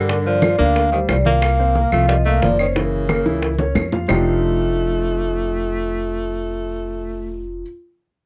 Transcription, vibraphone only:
0.00 0.27 A#4 loud
0.26 0.60 D5 loud
0.59 0.94 F5 loud
0.93 1.00 C5 medium
1.09 1.17 D5 medium
1.26 1.92 F5 loud
1.93 2.08 F5 medium
2.09 2.17 D#5 medium
2.26 2.43 F5 medium
2.42 2.60 D5 loud
2.60 2.67 C5 medium
2.76 3.72 A#4 medium
4.10 7.63 F4 medium

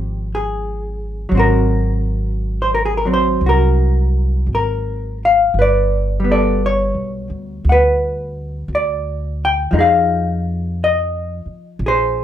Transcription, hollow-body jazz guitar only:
0.00 1.29 F3 soft
0.00 1.30 C4 soft
0.00 1.33 D#4 soft
0.00 0.27 G4 medium
0.35 1.38 G#4 medium
1.29 3.04 F#3 soft
1.35 3.06 C4 soft
1.35 3.39 F#4 soft
1.39 2.61 A#4 medium
2.62 2.72 C5 medium
2.75 2.84 A#4 medium
2.85 2.95 G#4 medium
2.97 3.07 A#4 medium
3.05 5.53 F#3 soft
3.05 5.54 C4 soft
3.13 3.46 C5 medium
3.46 5.52 F#4 soft
3.46 4.47 A#4 medium
4.55 5.17 A#4 medium
5.25 5.58 F5 medium
5.59 7.62 B4 soft
5.59 6.30 D5 medium
6.20 9.70 G3 soft
6.24 9.72 B3 soft
6.31 6.65 A4 soft
6.31 6.64 D5 medium
6.66 7.69 C#5 medium
7.69 8.68 B4 medium
7.69 9.44 F#5 soft
8.75 9.42 D5 medium
9.45 9.74 G5 medium
9.71 11.79 F3 soft
9.71 9.78 G#3 soft
9.71 11.81 D#4 soft
9.79 11.79 G#4 soft
9.79 10.83 F5 medium
10.84 11.87 D#5 medium
11.86 12.23 G#4 medium
11.86 12.23 C5 medium

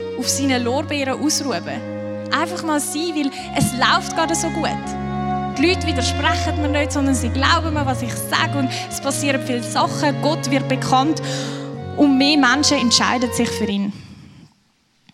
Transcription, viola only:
0.00 0.18 D#4 medium
0.23 0.95 E4 medium
0.99 3.17 D#4 medium
3.78 4.47 C#4 medium
4.48 5.18 C#4 medium
5.21 5.55 C#4 medium
5.55 5.90 C#4 medium
5.92 6.60 C#4 medium
6.61 7.31 C#4 medium
7.33 7.67 C#4 medium
8.04 8.71 G#3 medium
8.72 9.39 G#3 medium
9.41 9.74 G#3 medium
9.77 10.09 A#3 medium
10.10 10.75 A#3 medium
10.78 11.43 A#3 medium
11.44 11.77 A#3 medium
12.17 12.89 A#3 medium
12.91 13.59 A#3 medium
13.61 13.72 A#3 medium

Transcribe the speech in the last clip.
auf seinen Lorbeeren ausruhen. Einfach mal sein, weil es läuft gerade so gut. Die Leute widersprechen mir nicht, sondern sie glauben mir, was ich sage und es passieren viele Sachen. Gott wird bekannt und mehr Menschen entscheiden sich für ihn.